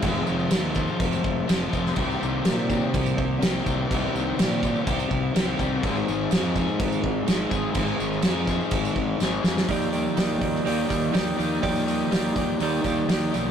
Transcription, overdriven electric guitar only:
\new Staff \with { instrumentName = "Overdriven electric guitar" } { \time 4/4 \key ees \major \tempo 4 = 124 <f, c f aes c' f'>8 <f aes c' f'>8 <f aes c' f'>8 <f aes c' f'>4. <f aes c' f'>8 <f aes c' f'>8 | <c ees g c' g'>8 <g c' g'>8 <ees g c' g'>8 <g c' g'>4. <ees g c' g'>8 <g c' g'>8 | <c ees g c' g'>8 <g c' g'>8 <ees g c' g'>8 <g c' g'>4. <ees g c' g'>8 <g c' g'>8 | <aes, ees aes c' ees' aes'>8 <aes c' ees' aes'>8 <aes c' ees' aes'>8 <aes c' ees' aes'>4. <aes c' ees' aes'>8 <aes c' ees' aes'>8 |
<aes, ees aes c' ees' aes'>8 <aes c' ees' aes'>8 <aes c' ees' aes'>8 <aes c' ees' aes'>4. <aes c' ees' aes'>8 <aes c' ees' aes'>8 | <ees g bes ees' g'>8 <bes ees' g'>8 <g bes ees' g'>4 <ees g bes ees' g'>8 <bes ees' g'>8 <g bes ees' g'>8 <bes ees' g'>8 | <ees g bes ees' g'>8 <bes ees' g'>8 <g bes ees' g'>4 <ees g bes ees' g'>8 <bes ees' g'>8 <g bes ees' g'>8 <bes ees' g'>8 | }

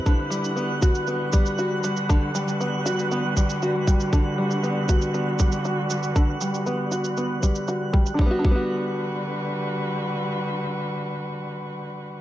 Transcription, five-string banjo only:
\new Staff \with { instrumentName = "Five-string banjo" } { \time 4/4 \key g \major \tempo 4 = 118 d8 g8 b8 fis'8 b8 g8 fis'8 g8 | d8 g8 b8 fis'8 b8 g8 fis'8 g8 | d8 g8 b8 fis'8 b8 g8 fis'8 g8 | d8 g8 b8 fis'8 b8 g8 fis'8 g8 |
<d g b fis'>8 <d g b fis'>2.~ <d g b fis'>8~ | <d g b fis'>1 | }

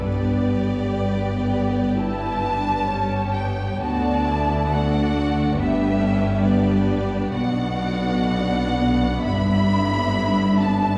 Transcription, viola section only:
\new Staff \with { instrumentName = "Viola section" } { \time 4/4 \key g \lydian \tempo 4 = 67 << { d'8 g'4. e'2 | d'4 d'4 d'4 b4 | \key b \minor d'1 | } \\ { b4 b4 e'8 d'8 cis'8 b8 | b4 a8 a8 b8 cis'8 d'4 | b1 | } >> }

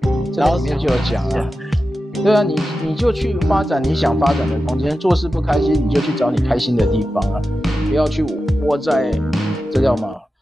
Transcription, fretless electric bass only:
\new Staff \with { instrumentName = "Fretless electric bass" } { \clef bass \time 4/4 \key ees \major \tempo 4 = 71 bes,,16 r16 bes,,8 bes,,8. r2 d,16 | ees,16 r16 ees,8 ees,8. r8 bes,,16 r16 bes,,16 r8 c16 r16 | aes,,16 r16 aes,,8 aes,,8. r4 ees,16 aes,16 r16 aes,16 r16 | }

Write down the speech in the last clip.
这里面就有讲了。对啊，你你就去发展你想发展的空间。做事不开心，你就去找你开心的地方啊！不要去窝在，这叫什么？